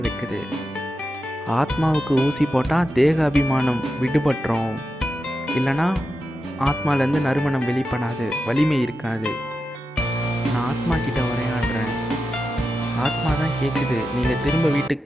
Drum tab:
CC |-------|-------|-------|-------|
RD |-------|-------|-------|-------|
HH |xxxxxxx|xxxxxxx|xxxxxxx|xxxxxxx|
SD |--o----|--o----|-oo--o-|--o---o|
BD |o------|o---o--|o------|o---o--|

CC |-------|-------|x------|-------|
RD |-------|-------|-xxxxxx|xxxxxxx|
HH |xxxxxxx|-------|-------|-------|
SD |--o--oo|-------|-oo--o-|-oo-oo-|
BD |o------|-------|o---oo-|o---o--|

CC |-------|
RD |xxxxxxx|
HH |-------|
SD |--oo-o-|
BD |o---oo-|